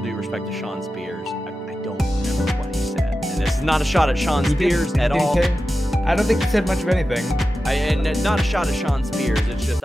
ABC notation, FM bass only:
X:1
M:4/4
L:1/16
Q:"Swing 16ths" 1/4=122
K:Ador
V:1 name="FM bass" clef=bass
z16 | A,,,3 E,, z2 A,,, z A,,, z2 A,,,3 G,,,2 | A,,,3 E,, z2 A,,, z A,,, z2 A,,,3 G,,,2 | A,,,3 E,, z2 A,,, z A,,, z2 A,,,3 G,,,2 |
A,,,3 E,, z2 A,,, z A,,, z2 A,,,3 D,,2 |]